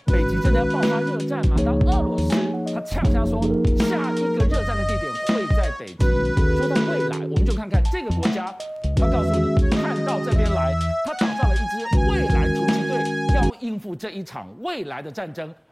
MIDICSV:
0, 0, Header, 1, 5, 480
1, 0, Start_track
1, 0, Tempo, 740741
1, 51, Time_signature, 4, 2, 24, 8
1, 8752, End_track
2, 0, Start_track
2, 0, Title_t, "Accordion"
2, 0, Program_c, 0, 21
2, 48, Note_on_c, 0, 71, 96
2, 744, Note_off_c, 0, 71, 0
2, 2465, Note_on_c, 0, 70, 87
2, 2830, Note_off_c, 0, 70, 0
2, 2852, Note_on_c, 0, 73, 94
2, 2889, Note_off_c, 0, 73, 0
2, 2930, Note_on_c, 0, 75, 121
2, 3644, Note_on_c, 0, 73, 95
2, 3672, Note_off_c, 0, 75, 0
2, 3754, Note_off_c, 0, 73, 0
2, 3888, Note_on_c, 0, 71, 99
2, 4583, Note_off_c, 0, 71, 0
2, 5837, Note_on_c, 0, 76, 95
2, 6196, Note_off_c, 0, 76, 0
2, 6237, Note_on_c, 0, 73, 75
2, 6307, Note_off_c, 0, 73, 0
2, 6325, Note_on_c, 0, 75, 89
2, 6711, Note_on_c, 0, 76, 75
2, 6717, Note_off_c, 0, 75, 0
2, 6777, Note_off_c, 0, 76, 0
2, 6798, Note_on_c, 0, 76, 101
2, 7157, Note_off_c, 0, 76, 0
2, 7199, Note_on_c, 0, 78, 84
2, 7268, Note_off_c, 0, 78, 0
2, 7278, Note_on_c, 0, 80, 101
2, 7674, Note_off_c, 0, 80, 0
2, 7676, Note_on_c, 0, 82, 101
2, 7746, Note_off_c, 0, 82, 0
2, 7756, Note_on_c, 0, 80, 107
2, 8752, Note_off_c, 0, 80, 0
2, 8752, End_track
3, 0, Start_track
3, 0, Title_t, "Tine electric piano"
3, 0, Program_c, 1, 4
3, 44, Note_on_c, 1, 51, 69
3, 51, Note_on_c, 1, 56, 61
3, 54, Note_on_c, 1, 61, 62
3, 62, Note_on_c, 1, 66, 65
3, 68, Note_on_c, 1, 71, 76
3, 247, Note_off_c, 1, 51, 0
3, 250, Note_off_c, 1, 56, 0
3, 252, Note_off_c, 1, 61, 0
3, 256, Note_off_c, 1, 66, 0
3, 259, Note_off_c, 1, 71, 0
3, 281, Note_on_c, 1, 51, 74
3, 288, Note_on_c, 1, 56, 60
3, 290, Note_on_c, 1, 61, 65
3, 298, Note_on_c, 1, 66, 62
3, 303, Note_on_c, 1, 70, 56
3, 346, Note_on_c, 1, 71, 72
3, 353, Note_off_c, 1, 70, 0
3, 1001, Note_on_c, 1, 53, 82
3, 1006, Note_off_c, 1, 51, 0
3, 1008, Note_on_c, 1, 58, 78
3, 1009, Note_off_c, 1, 56, 0
3, 1011, Note_off_c, 1, 61, 0
3, 1012, Note_on_c, 1, 63, 78
3, 1014, Note_off_c, 1, 66, 0
3, 1020, Note_on_c, 1, 68, 82
3, 1027, Note_on_c, 1, 73, 99
3, 1038, Note_off_c, 1, 71, 0
3, 1250, Note_on_c, 1, 82, 66
3, 1474, Note_off_c, 1, 82, 0
3, 1490, Note_on_c, 1, 80, 61
3, 1638, Note_off_c, 1, 80, 0
3, 1644, Note_on_c, 1, 78, 66
3, 1723, Note_off_c, 1, 78, 0
3, 1724, Note_on_c, 1, 75, 73
3, 1789, Note_off_c, 1, 53, 0
3, 1793, Note_off_c, 1, 58, 0
3, 1795, Note_off_c, 1, 63, 0
3, 1799, Note_off_c, 1, 68, 0
3, 1802, Note_off_c, 1, 73, 0
3, 1950, Note_off_c, 1, 75, 0
3, 1955, Note_on_c, 1, 53, 79
3, 1962, Note_on_c, 1, 58, 81
3, 1966, Note_on_c, 1, 63, 80
3, 1975, Note_on_c, 1, 68, 74
3, 1977, Note_on_c, 1, 73, 91
3, 2163, Note_off_c, 1, 53, 0
3, 2166, Note_off_c, 1, 58, 0
3, 2168, Note_off_c, 1, 63, 0
3, 2172, Note_off_c, 1, 68, 0
3, 2174, Note_off_c, 1, 73, 0
3, 2205, Note_on_c, 1, 53, 83
3, 2212, Note_on_c, 1, 58, 75
3, 2214, Note_on_c, 1, 63, 81
3, 2223, Note_on_c, 1, 68, 73
3, 2230, Note_on_c, 1, 69, 76
3, 2270, Note_on_c, 1, 70, 88
3, 2276, Note_off_c, 1, 69, 0
3, 2933, Note_off_c, 1, 53, 0
3, 2936, Note_off_c, 1, 58, 0
3, 2937, Note_off_c, 1, 63, 0
3, 2942, Note_off_c, 1, 68, 0
3, 2965, Note_off_c, 1, 70, 0
3, 3882, Note_on_c, 1, 51, 73
3, 3888, Note_on_c, 1, 56, 60
3, 3895, Note_on_c, 1, 61, 63
3, 3900, Note_on_c, 1, 66, 65
3, 3907, Note_on_c, 1, 71, 77
3, 4086, Note_off_c, 1, 51, 0
3, 4089, Note_off_c, 1, 56, 0
3, 4093, Note_off_c, 1, 61, 0
3, 4095, Note_off_c, 1, 66, 0
3, 4099, Note_off_c, 1, 71, 0
3, 4115, Note_on_c, 1, 50, 54
3, 4121, Note_on_c, 1, 68, 59
3, 4127, Note_on_c, 1, 61, 58
3, 4133, Note_on_c, 1, 66, 59
3, 4141, Note_on_c, 1, 69, 73
3, 4160, Note_on_c, 1, 51, 73
3, 4178, Note_off_c, 1, 50, 0
3, 4850, Note_off_c, 1, 68, 0
3, 4854, Note_off_c, 1, 61, 0
3, 4857, Note_off_c, 1, 66, 0
3, 4861, Note_off_c, 1, 69, 0
3, 4870, Note_off_c, 1, 51, 0
3, 5090, Note_on_c, 1, 81, 63
3, 5314, Note_off_c, 1, 81, 0
3, 5332, Note_on_c, 1, 78, 66
3, 5554, Note_off_c, 1, 78, 0
3, 5571, Note_on_c, 1, 75, 74
3, 5794, Note_off_c, 1, 75, 0
3, 5800, Note_on_c, 1, 51, 63
3, 5807, Note_on_c, 1, 56, 68
3, 5815, Note_on_c, 1, 61, 71
3, 5818, Note_on_c, 1, 66, 60
3, 5826, Note_on_c, 1, 71, 80
3, 6005, Note_off_c, 1, 51, 0
3, 6009, Note_off_c, 1, 56, 0
3, 6013, Note_off_c, 1, 61, 0
3, 6014, Note_off_c, 1, 66, 0
3, 6018, Note_off_c, 1, 71, 0
3, 6034, Note_on_c, 1, 51, 67
3, 6042, Note_on_c, 1, 56, 61
3, 6047, Note_on_c, 1, 61, 57
3, 6052, Note_on_c, 1, 66, 64
3, 6060, Note_on_c, 1, 68, 74
3, 6767, Note_off_c, 1, 51, 0
3, 6771, Note_off_c, 1, 56, 0
3, 6774, Note_off_c, 1, 61, 0
3, 6776, Note_off_c, 1, 66, 0
3, 6780, Note_off_c, 1, 68, 0
3, 7719, Note_on_c, 1, 51, 76
3, 7722, Note_on_c, 1, 56, 64
3, 7730, Note_on_c, 1, 61, 64
3, 7738, Note_on_c, 1, 66, 69
3, 7741, Note_on_c, 1, 71, 75
3, 7924, Note_off_c, 1, 51, 0
3, 7926, Note_off_c, 1, 56, 0
3, 7930, Note_off_c, 1, 61, 0
3, 7934, Note_off_c, 1, 66, 0
3, 7936, Note_off_c, 1, 71, 0
3, 7963, Note_on_c, 1, 51, 63
3, 7967, Note_on_c, 1, 56, 61
3, 7974, Note_on_c, 1, 61, 64
3, 7980, Note_on_c, 1, 66, 62
3, 7983, Note_on_c, 1, 70, 79
3, 8672, Note_off_c, 1, 51, 0
3, 8677, Note_off_c, 1, 56, 0
3, 8679, Note_on_c, 1, 51, 93
3, 8684, Note_off_c, 1, 61, 0
3, 8685, Note_on_c, 1, 56, 80
3, 8689, Note_off_c, 1, 66, 0
3, 8692, Note_on_c, 1, 61, 86
3, 8697, Note_off_c, 1, 70, 0
3, 8697, Note_on_c, 1, 66, 80
3, 8704, Note_on_c, 1, 68, 74
3, 8752, Note_off_c, 1, 51, 0
3, 8752, Note_off_c, 1, 56, 0
3, 8752, Note_off_c, 1, 61, 0
3, 8752, Note_off_c, 1, 66, 0
3, 8752, Note_off_c, 1, 68, 0
3, 8752, End_track
4, 0, Start_track
4, 0, Title_t, "Fingered electric bass"
4, 0, Program_c, 2, 33
4, 54, Note_on_c, 2, 32, 90
4, 238, Note_off_c, 2, 32, 0
4, 290, Note_on_c, 2, 35, 84
4, 413, Note_off_c, 2, 35, 0
4, 1009, Note_on_c, 2, 37, 107
4, 1317, Note_off_c, 2, 37, 0
4, 1411, Note_on_c, 2, 39, 85
4, 1474, Note_off_c, 2, 39, 0
4, 1887, Note_on_c, 2, 29, 77
4, 1951, Note_off_c, 2, 29, 0
4, 1974, Note_on_c, 2, 30, 85
4, 2280, Note_off_c, 2, 30, 0
4, 2363, Note_on_c, 2, 29, 84
4, 2429, Note_off_c, 2, 29, 0
4, 2854, Note_on_c, 2, 30, 89
4, 3223, Note_off_c, 2, 30, 0
4, 3892, Note_on_c, 2, 35, 94
4, 4077, Note_off_c, 2, 35, 0
4, 4129, Note_on_c, 2, 39, 89
4, 4252, Note_off_c, 2, 39, 0
4, 5246, Note_on_c, 2, 41, 86
4, 5310, Note_off_c, 2, 41, 0
4, 5728, Note_on_c, 2, 37, 82
4, 5791, Note_off_c, 2, 37, 0
4, 5811, Note_on_c, 2, 40, 89
4, 6118, Note_off_c, 2, 40, 0
4, 6200, Note_on_c, 2, 39, 80
4, 6267, Note_off_c, 2, 39, 0
4, 6690, Note_on_c, 2, 40, 93
4, 7060, Note_off_c, 2, 40, 0
4, 7730, Note_on_c, 2, 37, 94
4, 7916, Note_off_c, 2, 37, 0
4, 7967, Note_on_c, 2, 40, 94
4, 8091, Note_off_c, 2, 40, 0
4, 8693, Note_on_c, 2, 30, 102
4, 8752, Note_off_c, 2, 30, 0
4, 8752, End_track
5, 0, Start_track
5, 0, Title_t, "Drums"
5, 53, Note_on_c, 9, 36, 106
5, 53, Note_on_c, 9, 42, 75
5, 117, Note_off_c, 9, 42, 0
5, 118, Note_off_c, 9, 36, 0
5, 291, Note_on_c, 9, 36, 77
5, 293, Note_on_c, 9, 42, 61
5, 356, Note_off_c, 9, 36, 0
5, 358, Note_off_c, 9, 42, 0
5, 456, Note_on_c, 9, 42, 45
5, 521, Note_off_c, 9, 42, 0
5, 536, Note_on_c, 9, 42, 86
5, 538, Note_on_c, 9, 38, 116
5, 601, Note_off_c, 9, 42, 0
5, 602, Note_off_c, 9, 38, 0
5, 694, Note_on_c, 9, 42, 35
5, 759, Note_off_c, 9, 42, 0
5, 776, Note_on_c, 9, 42, 68
5, 841, Note_off_c, 9, 42, 0
5, 928, Note_on_c, 9, 42, 49
5, 932, Note_on_c, 9, 36, 76
5, 993, Note_off_c, 9, 42, 0
5, 997, Note_off_c, 9, 36, 0
5, 1020, Note_on_c, 9, 42, 78
5, 1085, Note_off_c, 9, 42, 0
5, 1173, Note_on_c, 9, 36, 92
5, 1238, Note_off_c, 9, 36, 0
5, 1243, Note_on_c, 9, 42, 71
5, 1308, Note_off_c, 9, 42, 0
5, 1413, Note_on_c, 9, 42, 52
5, 1478, Note_off_c, 9, 42, 0
5, 1490, Note_on_c, 9, 42, 90
5, 1506, Note_on_c, 9, 38, 103
5, 1555, Note_off_c, 9, 42, 0
5, 1571, Note_off_c, 9, 38, 0
5, 1733, Note_on_c, 9, 42, 58
5, 1798, Note_off_c, 9, 42, 0
5, 1890, Note_on_c, 9, 42, 39
5, 1955, Note_off_c, 9, 42, 0
5, 1974, Note_on_c, 9, 36, 112
5, 1976, Note_on_c, 9, 42, 83
5, 2039, Note_off_c, 9, 36, 0
5, 2040, Note_off_c, 9, 42, 0
5, 2218, Note_on_c, 9, 42, 60
5, 2283, Note_off_c, 9, 42, 0
5, 2363, Note_on_c, 9, 36, 76
5, 2378, Note_on_c, 9, 42, 42
5, 2428, Note_off_c, 9, 36, 0
5, 2442, Note_off_c, 9, 42, 0
5, 2460, Note_on_c, 9, 42, 79
5, 2462, Note_on_c, 9, 38, 110
5, 2525, Note_off_c, 9, 42, 0
5, 2527, Note_off_c, 9, 38, 0
5, 2618, Note_on_c, 9, 42, 36
5, 2682, Note_off_c, 9, 42, 0
5, 2700, Note_on_c, 9, 42, 67
5, 2765, Note_off_c, 9, 42, 0
5, 2851, Note_on_c, 9, 42, 47
5, 2853, Note_on_c, 9, 36, 82
5, 2916, Note_off_c, 9, 42, 0
5, 2918, Note_off_c, 9, 36, 0
5, 2941, Note_on_c, 9, 42, 76
5, 3006, Note_off_c, 9, 42, 0
5, 3166, Note_on_c, 9, 42, 74
5, 3231, Note_off_c, 9, 42, 0
5, 3338, Note_on_c, 9, 42, 49
5, 3403, Note_off_c, 9, 42, 0
5, 3412, Note_on_c, 9, 42, 101
5, 3427, Note_on_c, 9, 38, 108
5, 3477, Note_off_c, 9, 42, 0
5, 3492, Note_off_c, 9, 38, 0
5, 3567, Note_on_c, 9, 36, 78
5, 3632, Note_off_c, 9, 36, 0
5, 3651, Note_on_c, 9, 42, 65
5, 3716, Note_off_c, 9, 42, 0
5, 3807, Note_on_c, 9, 42, 45
5, 3871, Note_off_c, 9, 42, 0
5, 3891, Note_on_c, 9, 42, 76
5, 3893, Note_on_c, 9, 36, 95
5, 3956, Note_off_c, 9, 42, 0
5, 3957, Note_off_c, 9, 36, 0
5, 4051, Note_on_c, 9, 42, 36
5, 4116, Note_off_c, 9, 42, 0
5, 4129, Note_on_c, 9, 36, 76
5, 4130, Note_on_c, 9, 42, 56
5, 4194, Note_off_c, 9, 36, 0
5, 4194, Note_off_c, 9, 42, 0
5, 4294, Note_on_c, 9, 42, 49
5, 4359, Note_off_c, 9, 42, 0
5, 4377, Note_on_c, 9, 42, 92
5, 4379, Note_on_c, 9, 38, 97
5, 4442, Note_off_c, 9, 42, 0
5, 4444, Note_off_c, 9, 38, 0
5, 4537, Note_on_c, 9, 42, 34
5, 4601, Note_off_c, 9, 42, 0
5, 4620, Note_on_c, 9, 42, 68
5, 4684, Note_off_c, 9, 42, 0
5, 4771, Note_on_c, 9, 42, 44
5, 4774, Note_on_c, 9, 36, 86
5, 4836, Note_off_c, 9, 42, 0
5, 4838, Note_off_c, 9, 36, 0
5, 4862, Note_on_c, 9, 42, 78
5, 4927, Note_off_c, 9, 42, 0
5, 5015, Note_on_c, 9, 36, 92
5, 5020, Note_on_c, 9, 42, 35
5, 5080, Note_off_c, 9, 36, 0
5, 5085, Note_off_c, 9, 42, 0
5, 5087, Note_on_c, 9, 42, 69
5, 5152, Note_off_c, 9, 42, 0
5, 5258, Note_on_c, 9, 42, 50
5, 5323, Note_off_c, 9, 42, 0
5, 5332, Note_on_c, 9, 42, 97
5, 5348, Note_on_c, 9, 38, 110
5, 5397, Note_off_c, 9, 42, 0
5, 5412, Note_off_c, 9, 38, 0
5, 5489, Note_on_c, 9, 42, 35
5, 5553, Note_off_c, 9, 42, 0
5, 5574, Note_on_c, 9, 42, 66
5, 5638, Note_off_c, 9, 42, 0
5, 5726, Note_on_c, 9, 42, 40
5, 5790, Note_off_c, 9, 42, 0
5, 5812, Note_on_c, 9, 36, 94
5, 5812, Note_on_c, 9, 42, 82
5, 5877, Note_off_c, 9, 36, 0
5, 5877, Note_off_c, 9, 42, 0
5, 6049, Note_on_c, 9, 42, 59
5, 6114, Note_off_c, 9, 42, 0
5, 6200, Note_on_c, 9, 36, 83
5, 6213, Note_on_c, 9, 42, 48
5, 6265, Note_off_c, 9, 36, 0
5, 6278, Note_off_c, 9, 42, 0
5, 6296, Note_on_c, 9, 42, 89
5, 6298, Note_on_c, 9, 38, 110
5, 6361, Note_off_c, 9, 42, 0
5, 6362, Note_off_c, 9, 38, 0
5, 6453, Note_on_c, 9, 42, 35
5, 6518, Note_off_c, 9, 42, 0
5, 6535, Note_on_c, 9, 42, 76
5, 6600, Note_off_c, 9, 42, 0
5, 6684, Note_on_c, 9, 42, 53
5, 6690, Note_on_c, 9, 36, 78
5, 6749, Note_off_c, 9, 42, 0
5, 6754, Note_off_c, 9, 36, 0
5, 6775, Note_on_c, 9, 42, 78
5, 6840, Note_off_c, 9, 42, 0
5, 7003, Note_on_c, 9, 42, 72
5, 7068, Note_off_c, 9, 42, 0
5, 7171, Note_on_c, 9, 42, 47
5, 7236, Note_off_c, 9, 42, 0
5, 7249, Note_on_c, 9, 42, 101
5, 7264, Note_on_c, 9, 38, 109
5, 7314, Note_off_c, 9, 42, 0
5, 7329, Note_off_c, 9, 38, 0
5, 7406, Note_on_c, 9, 36, 88
5, 7470, Note_off_c, 9, 36, 0
5, 7491, Note_on_c, 9, 42, 64
5, 7556, Note_off_c, 9, 42, 0
5, 7645, Note_on_c, 9, 42, 45
5, 7709, Note_off_c, 9, 42, 0
5, 7728, Note_on_c, 9, 42, 81
5, 7730, Note_on_c, 9, 36, 100
5, 7793, Note_off_c, 9, 42, 0
5, 7795, Note_off_c, 9, 36, 0
5, 7968, Note_on_c, 9, 36, 84
5, 7971, Note_on_c, 9, 42, 59
5, 8033, Note_off_c, 9, 36, 0
5, 8035, Note_off_c, 9, 42, 0
5, 8137, Note_on_c, 9, 42, 48
5, 8202, Note_off_c, 9, 42, 0
5, 8218, Note_on_c, 9, 42, 81
5, 8220, Note_on_c, 9, 38, 113
5, 8283, Note_off_c, 9, 42, 0
5, 8285, Note_off_c, 9, 38, 0
5, 8377, Note_on_c, 9, 42, 33
5, 8441, Note_off_c, 9, 42, 0
5, 8458, Note_on_c, 9, 42, 73
5, 8523, Note_off_c, 9, 42, 0
5, 8610, Note_on_c, 9, 42, 52
5, 8612, Note_on_c, 9, 36, 90
5, 8675, Note_off_c, 9, 42, 0
5, 8676, Note_off_c, 9, 36, 0
5, 8702, Note_on_c, 9, 42, 78
5, 8752, Note_off_c, 9, 42, 0
5, 8752, End_track
0, 0, End_of_file